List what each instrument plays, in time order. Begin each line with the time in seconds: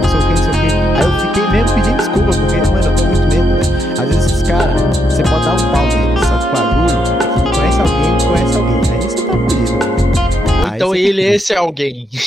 Already playing: analog synth pad F3 G#3 C4 D#4 G5, synth texture G6
0.00 upright bass F1, tine electric piano G#3 D#4 F4 G5, kick, shaker
0.04 clean electric guitar G#4, tine electric piano C5
0.20 shaker
0.37 shaker
0.52 upright bass F1, clean electric guitar D#4, shaker
0.69 shaker
0.95 clean electric guitar G#4
1.00 upright bass F1, clean electric guitar G4, kick, cross-stick, shaker
1.19 shaker
1.34 clean electric guitar G#4, shaker
1.50 upright bass F1
1.63 tine electric piano G#3 D#4 F4
1.67 tine electric piano C5 G5, shaker
1.84 shaker
1.99 cross-stick, shaker
2.15 upright bass F1, kick, shaker
2.32 shaker
2.49 shaker
2.61 upright bass F1, tine electric piano G#3 D#4 F4, kick
2.65 tine electric piano C5 G5, shaker
2.82 shaker
2.98 shaker
3.13 upright bass F1, shaker
3.31 shaker
3.61 upright bass F1, kick, shaker
3.80 shaker
3.96 shaker
4.11 upright bass F1, shaker
4.27 kick, shaker
4.45 shaker
4.60 cross-stick, shaker
4.74 upright bass C2, tine electric piano G#3 D#4 F4 G4 D5, shaker
4.92 kick, shaker
5.10 shaker
5.22 upright bass A#1, analog synth pad G#3 A#3 C#4, tine electric piano A#3 C#4 F4 G#4, synth texture C6, kick
5.26 clean electric guitar G#4, tine electric piano C5, shaker
5.43 shaker
5.58 shaker
5.74 upright bass A#1, clean electric guitar D#4, shaker
5.91 shaker
6.16 clean electric guitar G4
6.22 upright bass A#1, clean electric guitar F4, kick, cross-stick, shaker
6.41 shaker
6.55 clean electric guitar F4, shaker
6.71 upright bass A#1
6.84 tine electric piano A#3 C#4 F4
6.88 tine electric piano G#4 C5, shaker
7.05 shaker
7.20 cross-stick, shaker
7.36 upright bass A#1, kick, shaker
7.46 clean electric guitar G#4
7.52 clean electric guitar G4, shaker
7.71 shaker
7.82 upright bass A#1, tine electric piano A#3 C#4 F4, clean electric guitar G#4, kick
7.86 tine electric piano G#4 C5, shaker
8.03 shaker
8.20 shaker
8.35 upright bass A#1, shaker
8.52 shaker
8.83 upright bass A#1, kick, shaker
9.01 shaker
9.17 shaker
9.32 upright bass A#1
9.46 tine electric piano A#3 C#4 F4 G#4 C5, kick, shaker
9.66 shaker
9.81 cross-stick, shaker
9.97 upright bass F1, shaker
10.13 analog synth pad F3 G#3 C4 D#4 G5, kick, shaker
10.17 clean electric guitar F4
10.31 shaker
10.43 upright bass F1, tine electric piano G#3 D#4 F4, kick
10.47 clean electric guitar G#4, tine electric piano C5 G5, shaker